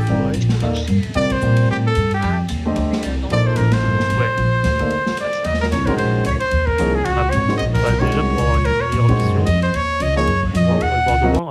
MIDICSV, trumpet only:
0, 0, Header, 1, 2, 480
1, 0, Start_track
1, 0, Tempo, 268336
1, 140, Time_signature, 4, 2, 24, 8
1, 20376, End_track
2, 0, Start_track
2, 0, Title_t, "Trumpet"
2, 0, Program_c, 0, 56
2, 0, Note_on_c, 0, 67, 65
2, 444, Note_off_c, 0, 67, 0
2, 2073, Note_on_c, 0, 74, 101
2, 2361, Note_on_c, 0, 72, 85
2, 2388, Note_off_c, 0, 74, 0
2, 3035, Note_off_c, 0, 72, 0
2, 3051, Note_on_c, 0, 67, 74
2, 3170, Note_off_c, 0, 67, 0
2, 3339, Note_on_c, 0, 69, 75
2, 3770, Note_off_c, 0, 69, 0
2, 3824, Note_on_c, 0, 67, 65
2, 4254, Note_off_c, 0, 67, 0
2, 5949, Note_on_c, 0, 74, 100
2, 6198, Note_on_c, 0, 72, 73
2, 6225, Note_off_c, 0, 74, 0
2, 6384, Note_on_c, 0, 70, 82
2, 6411, Note_off_c, 0, 72, 0
2, 6675, Note_on_c, 0, 72, 84
2, 6702, Note_off_c, 0, 70, 0
2, 9277, Note_off_c, 0, 72, 0
2, 9309, Note_on_c, 0, 74, 83
2, 9746, Note_on_c, 0, 75, 91
2, 9772, Note_off_c, 0, 74, 0
2, 10025, Note_off_c, 0, 75, 0
2, 10036, Note_on_c, 0, 70, 68
2, 10126, Note_off_c, 0, 70, 0
2, 10222, Note_on_c, 0, 73, 83
2, 10484, Note_on_c, 0, 70, 79
2, 10511, Note_off_c, 0, 73, 0
2, 10679, Note_off_c, 0, 70, 0
2, 10690, Note_on_c, 0, 72, 86
2, 11147, Note_off_c, 0, 72, 0
2, 11200, Note_on_c, 0, 73, 86
2, 11324, Note_off_c, 0, 73, 0
2, 11440, Note_on_c, 0, 72, 82
2, 11916, Note_on_c, 0, 70, 83
2, 11943, Note_off_c, 0, 72, 0
2, 12431, Note_on_c, 0, 68, 77
2, 12458, Note_off_c, 0, 70, 0
2, 12606, Note_on_c, 0, 66, 85
2, 12632, Note_off_c, 0, 68, 0
2, 13059, Note_on_c, 0, 73, 91
2, 13086, Note_off_c, 0, 66, 0
2, 13536, Note_off_c, 0, 73, 0
2, 13546, Note_on_c, 0, 75, 97
2, 13681, Note_off_c, 0, 75, 0
2, 13834, Note_on_c, 0, 70, 85
2, 14300, Note_on_c, 0, 73, 97
2, 14327, Note_off_c, 0, 70, 0
2, 15475, Note_on_c, 0, 70, 100
2, 15502, Note_off_c, 0, 73, 0
2, 15752, Note_on_c, 0, 73, 87
2, 15779, Note_off_c, 0, 70, 0
2, 16727, Note_off_c, 0, 73, 0
2, 16908, Note_on_c, 0, 75, 89
2, 17184, Note_off_c, 0, 75, 0
2, 17223, Note_on_c, 0, 72, 91
2, 17444, Note_on_c, 0, 73, 101
2, 17471, Note_off_c, 0, 72, 0
2, 17926, Note_on_c, 0, 75, 99
2, 17953, Note_off_c, 0, 73, 0
2, 18180, Note_off_c, 0, 75, 0
2, 18191, Note_on_c, 0, 73, 95
2, 18632, Note_off_c, 0, 73, 0
2, 18887, Note_on_c, 0, 75, 94
2, 19357, Note_on_c, 0, 78, 104
2, 19384, Note_off_c, 0, 75, 0
2, 20305, Note_off_c, 0, 78, 0
2, 20376, End_track
0, 0, End_of_file